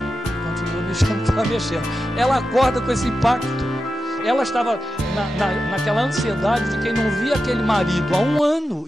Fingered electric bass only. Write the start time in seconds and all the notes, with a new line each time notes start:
0.26 A1
1.05 A2
1.45 A1
2.63 C2
3.43 C3
4.99 D2
5.77 D3
6.17 D2
6.95 D2
7.36 D2
8.12 D3